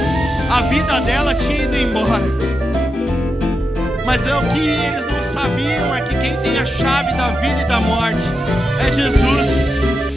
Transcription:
X:1
M:3/4
L:1/16
Q:"Swing" 1/4=178
K:F
V:1 name="Accordion"
z12 | z12 | z12 | z8 c2 e2 |
d2 f2 g2 e2 f2 d2- | d2 z4 e2 f2 d2 | e2 G2 B2 d2 e2 f2 | g2 f2 e2 g2 f2 e2 |
d2 F2 A2 d2 e2 _g2 | g2 f2 e2 d2 e2 d2 |]
V:2 name="Clarinet"
(3a2 b2 a2 g2 f2 _e2 =e2 | f2 e2 d2 c2 =B2 c2 | d2 G2 B2 d2 e2 z2 | A12 |
B12 | =B12 | c8- c2 z2 | d8 z4 |
=B12 | B4 c4 G4 |]
V:3 name="Steel-string acoustic guitar"
[F,C_EA]2 z2 [F,CEA] z [CEA]2 [F,CEA] z [CEA]2 | [D,F,=B,DG]2 z2 [D,F,B,DG] z [B,DG]2 [D,F,B,DG] z [B,DG]2 | [C,G,B,EG]2 z2 [C,G,B,EG] z [B,EG]2 [C,G,B,EG] z [B,EG]2 | [F,A,CEA]2 z2 [F,A,CEA] z3 [F,A,CEA] z3 |
[D,F,B,DA]2 z2 [D,F,B,DA] z3 [D,F,B,DA] z3 | [=B,,F,=B,DG=B]2 z2 [B,,F,B,DGB] z3 [B,,F,B,DGB] z3 | [C,G,B,EG]2 z2 [C,G,B,EG] z3 [C,G,B,EG] z3 | [D,F,CDA]2 z2 [D,F,CDA] z3 [D,F,CDA] z3 |
[D,F,=B,DG]2 z2 [D,F,B,DG] z3 [D,F,B,DG] z3 | [C,G,B,EG]2 z2 [C,G,B,EG] z3 [C,G,B,EG] z3 |]
V:4 name="Upright bass" clef=bass
F,,,12 | G,,,12 | C,,12 | F,,,12 |
B,,,12 | =B,,,4 A,,,4 B,,,4 | C,,12 | D,,12 |
G,,,4 A,,,4 =B,,,4 | C,,12 |]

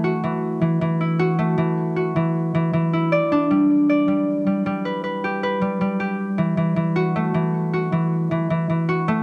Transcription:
X:1
M:4/4
L:1/16
Q:1/4=78
K:F#m
V:1 name="Harp" clef=bass
F E, z E, E, E F A, E,2 F E, z E, E, E | d D =G,2 d G, z G, G, B B =G B G, G, G | z E, E, E, F A, E,2 F E, z E, E, E, F A, |]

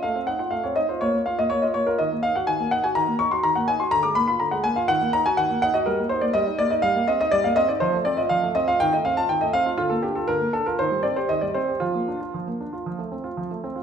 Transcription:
X:1
M:4/4
L:1/16
Q:1/4=122
K:Ebdor
V:1 name="Grand piano"
f2 g g f d e c d2 f e d e d B | e2 f g a2 g a b2 d' c' b g a c' | b =d' _c' c' b g a f g2 b a g2 g e | [K:Bb] B2 c d e2 d e f2 e e d f e d |
c2 d e f2 e f g e f a g e f2 | F A G A B2 A B c2 d c e d c2 | F12 z4 |]
V:2 name="Grand piano"
=A, C E F A, C E F B, B, F B, B, F B, F | E, B, E G E, B, E G E, B, E G E, B, E G | =D, A, B, F D, A, B, F E, B, E G E, B, E G | [K:Bb] G, B, E B, G, E B, E G, B, C E G, B, C E |
F, A, C F F, A, C F E, A, C F E, A, C F | D, B, D F D, B, D F E, G, C G E, G, C G | F, B, D F F, B, D F F, A, C F F, A, C F |]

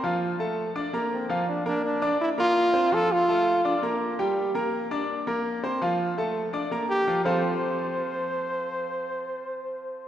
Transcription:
X:1
M:4/4
L:1/8
Q:1/4=166
K:F
V:1 name="Grand piano"
[F,Ff]2 [A,Aa]2 [Ddd'] [B,Bb]2 [F,Ff] | z [B,Bb]2 [Ddd']2 [B,Bb]2 [Ccc'] | [F,Ff]2 [A,Aa]2 [Ddd'] [B,Bb]2 [G,Gg]- | [G,Gg] [B,Bb]2 [Ddd']2 [B,Bb]2 [Ccc'] |
[F,Ff]2 [A,Aa]2 [Ddd'] [B,Bb]2 [F,Ff] | [F,CFAcf]8- | [F,CFAcf]8 |]
V:2 name="Trombone"
z6 C2 | D D D2 E F3 | A F4 z3 | z8 |
z6 G2 | c8- | c8 |]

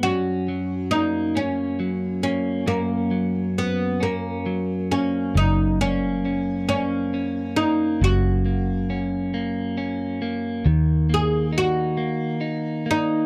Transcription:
X:1
M:6/8
L:1/8
Q:3/8=45
K:F#mix
V:1 name="Oud"
F2 D C2 C | A,2 B, A,2 C | D C2 C2 D | F2 z4 |
z G F3 D |]
V:2 name="Clean electric guitar"
[F,,C] F, A, C F, A, | [F,,C] F,2 C F, A, | F,, A, C A, C A, | F,, A, C A, C A, |
D, A, D A, D A, |]
V:3 name="Fingered electric bass" clef=bass
z6 | z6 | F,,,6 | F,,,6 |
D,,6 |]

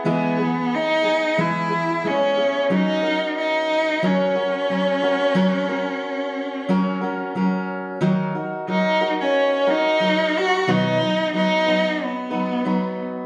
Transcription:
X:1
M:4/4
L:1/16
Q:1/4=90
K:F#mix
V:1 name="Cello"
B,4 D4 E4 C4 | D4 D4 C8- | C12 z4 | z4 D3 C3 D4 F2 |
D4 D4 B,6 z2 |]
V:2 name="Steel-string acoustic guitar"
[E,G,B,EG]2 [B,G]4 [B,G]2 [E,G,B,EG]2 [B,EG]2 [G,B,EG]2 [B,EG]2 | [F,CFA]2 [CFA]6 [F,CFA]2 [CFA]2 [F,CFA]2 [CFA]2 | [F,CFA]2 [CFA]6 [F,CFA]2 [CFA]2 [F,CFA]4 | [D,F,DFA]2 [DFA]2 [F,DFA]2 [DFA]4 [DFA]2 [F,DFA]4 |
[B,,D,F,B,DB]2 [F,B,DB]2 [F,B,DB]2 [F,B,DB]4 [F,B,DB]2 [F,B,DB]4 |]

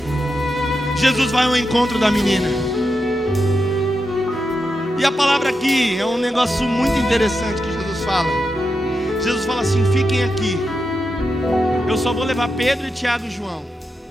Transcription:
X:1
M:3/4
L:1/16
Q:1/4=57
K:Bm
V:1 name="Viola"
B4 A2 B2 F2 A2 | G3 F E2 F4 z2 | B4 A2 B2 F2 A2 | G3 F E2 F4 z2 |]
V:2 name="Harp"
[D,,A,FB]4 A,4 [FA]4 | G,,4 B,4 [FG]4 | E,,4 B,4 [EG]4 | G,,4 [DF]4 [B,,,A,DF]4 |]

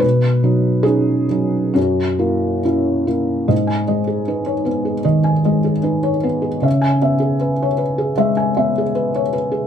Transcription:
X:1
M:4/4
L:1/16
Q:1/4=76
K:G#m
V:1 name="Felt piano"
B4 G4 F4 z4 | d g d G B c B G d g d G B c B G | e g e G B c B G e g e G B c B G |]
V:2 name="Felt piano"
B,,2 [F,D]2 [CD]2 [F,D]2 F,,2 [A,E]2 [CE]2 [A,E]2 | G,,2 G,2 D2 B,2 D,2 G,2 D2 B,2 | C,2 B,4 z2 G,2 B,4 z2 |]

